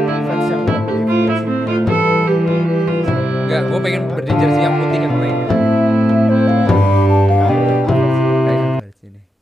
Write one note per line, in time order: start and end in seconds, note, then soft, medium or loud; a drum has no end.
0.00 0.64 D3 soft
0.00 0.64 D3 medium
0.00 0.23 A3 soft
0.00 0.24 A3 medium
0.00 0.24 D4 soft
0.00 0.25 F4 soft
0.00 0.24 F5 medium
0.08 0.16 E4 medium
0.08 frame drum soft
0.24 0.64 A3 soft
0.24 0.67 A3 medium
0.24 0.66 D4 soft
0.24 0.66 F4 soft
0.24 0.67 F4 medium
0.29 0.71 F5 medium
0.47 frame drum soft
0.65 1.90 A2 medium
0.65 1.84 A2 medium
0.65 1.83 A3 soft
0.65 1.46 A3 medium
0.65 1.83 C4 soft
0.65 0.76 E4 medium
0.65 1.84 E4 soft
0.65 frame drum medium
0.69 1.48 C5 medium
0.88 0.96 G4 medium
1.08 1.28 F4 medium
1.27 1.37 E4 medium
1.27 frame drum soft
1.48 1.87 A3 medium
1.48 1.67 C4 medium
1.48 1.90 C5 medium
1.67 1.75 F4 loud
1.67 frame drum soft
1.86 3.04 E3 medium
1.86 3.08 E3 medium
1.86 2.27 G3 medium
1.86 3.03 B3 soft
1.86 3.04 E4 soft
1.86 2.29 A4 loud
1.86 2.27 B4 medium
1.86 frame drum medium
2.27 2.67 G3 medium
2.27 2.46 G4 medium
2.27 2.67 B4 medium
2.47 2.66 F4 medium
2.47 frame drum medium
2.67 3.07 G3 medium
2.67 2.89 G4 medium
2.67 3.10 B4 medium
2.87 3.05 F4 medium
2.87 frame drum soft
3.05 4.05 C3 soft
3.05 4.08 C3 medium
3.05 4.08 G3 medium
3.05 4.24 C4 soft
3.05 3.86 E4 medium
3.05 4.25 E4 soft
3.05 3.45 C5 medium
3.05 frame drum medium
3.49 3.68 C5 medium
3.68 3.76 D5 medium
3.68 frame drum soft
3.90 4.09 E5 medium
4.10 4.30 C5 medium
4.10 frame drum soft
4.28 5.11 D3 medium
4.28 5.06 D3 medium
4.28 5.06 A3 medium
4.28 5.05 D4 medium
4.28 5.07 F4 medium
4.28 5.06 F4 medium
4.28 4.49 A5 loud
4.28 frame drum medium
4.50 4.69 F5 loud
4.70 4.76 G5 loud
4.90 5.08 E5 medium
4.90 frame drum medium
5.07 5.49 B2 medium
5.07 5.46 B2 medium
5.07 5.45 A3 medium
5.07 5.49 D4 medium
5.07 5.48 F4 medium
5.07 5.51 F4 medium
5.07 5.48 F5 loud
5.30 frame drum medium
5.47 6.67 A2 medium
5.47 6.65 A2 medium
5.47 6.64 A3 medium
5.47 6.64 C4 medium
5.47 6.28 C4 medium
5.47 6.65 E4 medium
5.47 6.29 E4 medium
5.47 5.87 E5 loud
5.47 frame drum medium
6.09 6.31 E5 loud
6.09 frame drum medium
6.29 6.71 C4 medium
6.29 6.71 E4 medium
6.29 6.49 C5 loud
6.48 6.68 F5 loud
6.48 frame drum medium
6.65 7.50 G2 loud
6.65 7.43 B3 medium
6.65 7.45 D4 medium
6.65 7.48 D4 medium
6.65 7.46 G4 medium
6.65 7.08 B5 loud
6.65 frame drum medium
6.69 7.45 G2 medium
6.69 7.49 G4 medium
7.09 7.28 A5 loud
7.29 7.50 F5 loud
7.29 frame drum medium
7.45 7.85 B2 medium
7.45 7.84 B3 medium
7.45 7.86 D4 medium
7.45 7.86 G4 medium
7.49 7.88 B2 medium
7.49 7.89 D4 medium
7.49 7.89 G4 medium
7.49 7.89 G5 loud
7.69 frame drum medium
7.84 8.80 C3 medium
7.84 8.80 C4 medium
7.84 8.80 E4 medium
7.84 8.80 G4 medium
7.88 8.80 C3 medium
7.88 8.80 G4 medium
7.88 8.80 E5 loud
7.88 frame drum medium
8.49 frame drum soft